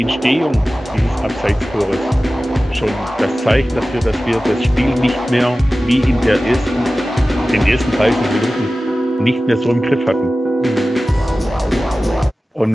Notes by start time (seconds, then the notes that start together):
Already playing: F#1 C4 E4 F#4 A4, riser
0.22 C4 E4 F#4 A4, closed hi-hat
0.54 kick, closed hi-hat
0.66 A1, snare
0.86 closed hi-hat
0.98 A1 C4 E4 G4 B4, kick, snare
1.17 closed hi-hat
1.30 snare
1.49 kick, closed hi-hat
1.61 A1, snare
1.81 closed hi-hat
1.93 C4 E4 G4 B4, snare
2.12 kick, closed hi-hat
2.24 G1 C4 E4 G4 B4, snare
2.44 closed hi-hat
2.56 kick, snare
2.75 A1, closed hi-hat
2.88 snare
3.07 closed hi-hat
3.19 C4 E4 G4 B4, snare
3.38 closed hi-hat
3.51 B3 E4 F#4 B4, kick, snare
3.70 F#2, closed hi-hat
3.82 snare
4.01 B1, kick, closed hi-hat
4.14 snare
4.33 closed hi-hat
4.45 B3 E4 F#4 B4, snare
4.65 kick, closed hi-hat
4.77 B3 E4 F#4 B4, snare
4.96 B1, closed hi-hat
5.09 E2, snare
5.28 closed hi-hat
5.40 snare
5.59 kick, closed hi-hat
5.72 B3 E4 F#4 B4, snare
5.91 closed hi-hat
6.03 E1 B3 E4 G4 B4, kick, snare
6.23 snare, closed hi-hat
6.35 snare
6.54 kick, snare, closed hi-hat
6.67 E1 B3 E4 G4 B4, snare
6.86 snare, closed hi-hat
6.98 snare
7.17 kick, snare, closed hi-hat
7.30 D2 B3 E4 G4 B4, snare
7.49 snare, closed hi-hat
7.61 kick, snare
7.80 E1, snare, closed hi-hat
7.93 B3 E4 G4 B4, snare
8.12 snare, closed hi-hat
8.24 snare
8.31 snare
8.35 snare
8.44 snare, closed hi-hat
8.56 C4 E4 F#4 B4
8.87 C4 E4 F#4 B4
9.19 C4 E4 F#4 B4
9.51 C4 E4 F#4 B4
9.82 C4 E4 F#4 B4
10.14 C4 E4 F#4 B4
10.45 C4 E4 F#4 B4
10.65 snare
10.77 C4 E4 F#4 B4, snare
10.96 snare
11.08 A1 B4, kick, crash, impact, shaker
11.27 B4, closed hi-hat
11.40 shaker
11.59 closed hi-hat, shaker
11.72 A1, snare, shaker
11.91 closed hi-hat, shaker
12.03 E4 G4 B4 C5, shaker
12.22 kick, closed hi-hat, shaker